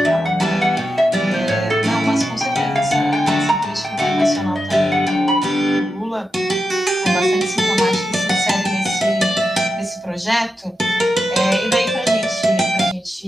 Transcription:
0.05 0.74 E2 medium
0.05 0.25 E5 medium
0.25 0.41 F#5 loud
0.40 0.75 E3 medium
0.40 0.75 G3 loud
0.40 0.76 B3 loud
0.40 0.76 E4 loud
0.40 0.60 A5 loud
0.61 0.78 F#5 loud
0.77 1.46 B2 medium
0.77 0.97 G5 loud
0.98 1.13 E5 loud
1.12 1.32 E3 loud
1.12 1.32 G3 loud
1.12 1.32 B3 loud
1.12 1.30 E4 loud
1.12 1.33 D5 medium
1.31 1.49 B3 medium
1.31 1.47 E4 medium
1.31 1.48 C5 loud
1.48 2.17 A2 loud
1.48 1.68 C#5 loud
1.70 1.79 A4 loud
1.83 2.03 E3 medium
1.83 2.03 A3 medium
1.83 2.04 C#4 loud
1.83 2.03 E4 loud
2.04 2.20 C#4 medium
2.04 2.19 E4 medium
2.20 2.55 B2 medium
2.41 2.55 G5 loud
2.55 2.90 C#3 medium
2.55 2.75 F#5 medium
2.76 2.91 F5 loud
2.91 3.25 D3 medium
2.91 3.11 F#5 medium
3.13 3.28 G5 loud
3.26 3.61 D3 medium
3.26 3.62 A3 medium
3.26 3.62 D4 loud
3.26 3.62 F#4 loud
3.26 3.47 A5 medium
3.49 3.64 A#5 loud
3.62 4.31 A2 loud
3.62 3.83 A5 loud
3.84 3.99 G5 loud
3.97 4.33 D3 medium
3.97 4.33 A3 loud
3.97 4.33 D4 loud
3.97 4.34 F#4 loud
3.97 4.19 F#5 medium
4.20 4.35 E5 loud
4.35 5.04 G2 medium
4.35 4.54 D5 medium
4.55 4.71 D#5 loud
4.70 5.05 D3 medium
4.70 5.05 G3 loud
4.70 5.06 B3 loud
4.70 5.06 G4 loud
4.70 4.91 E5 medium
4.92 5.07 F#5 loud
5.07 5.40 D3 medium
5.07 5.26 G5 loud
5.28 5.37 B5 loud
5.42 5.76 D3 medium
5.42 5.77 G3 loud
5.42 5.77 B3 loud
5.42 5.78 G4 loud
6.34 6.50 F#4 medium
6.50 6.70 G4 medium
6.70 6.87 F#4 medium
6.87 7.06 G4 medium
7.06 7.22 F4 medium
7.22 7.41 F#4 medium
7.41 7.57 G4 medium
7.58 7.77 A4 medium
7.78 7.93 A#4 loud
7.93 8.13 A4 medium
8.13 8.29 D5 loud
8.29 8.49 F#5 medium
8.49 8.65 A5 loud
8.65 8.85 G5 medium
8.85 9.01 F#5 loud
9.01 9.21 E5 medium
9.21 9.37 D5 loud
9.37 9.56 E5 medium
9.56 9.66 G5 loud
10.80 11.00 A4 medium
11.00 11.16 A#4 medium
11.16 11.36 B4 medium
11.36 11.51 C5 loud
11.52 11.71 B4 medium
11.72 11.88 C5 loud
11.87 12.06 D5 medium
12.07 12.22 E5 loud
12.23 12.43 D5 medium
12.43 12.58 E5 loud
12.59 12.79 G5 loud
12.79 12.91 F5 loud

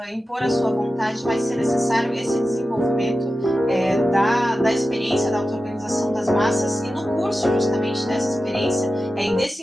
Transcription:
0.40 1.56 C3 soft
0.40 1.59 G3 soft
0.46 1.22 A#3 soft
0.46 1.63 D4 soft
0.51 1.64 F4 medium
1.23 1.62 A#3 soft
1.23 1.62 C4 soft
1.23 1.63 E4 soft
1.23 1.63 G4 soft
1.58 2.75 C3 soft
1.58 2.76 G3 soft
1.63 2.24 A#3 soft
1.63 2.79 D4 soft
1.69 2.80 F4 medium
2.26 2.77 A#3 soft
2.26 2.78 C4 soft
2.26 2.79 E4 soft
2.26 2.79 G4 soft
2.76 3.88 C3 medium
2.76 3.41 G3 soft
2.76 3.94 A#3 soft
2.76 3.95 D4 soft
2.81 3.96 F4 medium
3.42 3.91 G3 soft
3.42 3.95 C4 soft
3.42 3.96 E4 soft
3.42 3.63 G4 soft
3.56 3.80 A#4 soft
3.68 3.88 C5 soft
3.82 4.02 D5 soft
3.89 5.08 C3 medium
3.89 5.09 G3 soft
3.95 4.56 A#3 soft
3.95 5.12 D4 soft
4.01 5.14 F4 medium
4.57 5.10 A#3 soft
4.57 5.11 C4 soft
4.57 5.11 E4 soft
4.57 5.11 G4 soft
5.11 6.26 G#2 soft
5.11 6.26 G#3 soft
5.11 5.86 A#3 soft
5.11 6.26 C#4 soft
5.11 6.27 F#4 soft
5.88 6.26 A#3 soft
5.88 6.27 C4 soft
5.88 6.27 D#4 soft
5.88 6.28 G#4 soft
6.27 7.41 G#2 medium
6.27 7.02 G#3 soft
6.27 7.42 A#3 soft
6.27 7.42 C#4 soft
6.27 7.43 F#4 medium
7.04 7.42 G#3 soft
7.04 7.43 C4 soft
7.04 7.44 D#4 soft
7.43 8.53 G#2 medium
7.43 8.56 G#3 soft
7.43 8.04 A#3 soft
7.43 8.59 C#4 medium
7.43 8.60 F#4 medium
8.05 8.58 A#3 soft
8.05 8.58 C4 soft
8.05 8.59 D#4 soft
8.05 8.59 G#4 soft
8.55 9.44 G#2 soft
8.55 9.44 G#3 soft
8.60 9.44 A#3 soft
8.60 9.44 C#4 soft
8.65 9.44 F#4 soft
9.18 9.29 G#4 soft
9.27 9.40 A#4 soft
9.36 9.44 C5 soft

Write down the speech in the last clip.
uh, impor a sua vontade, vai ser necessário esse desenvolvimento é, da, da experiência da auto-organização das massas, e no curso justamente dessa experiência é, e desse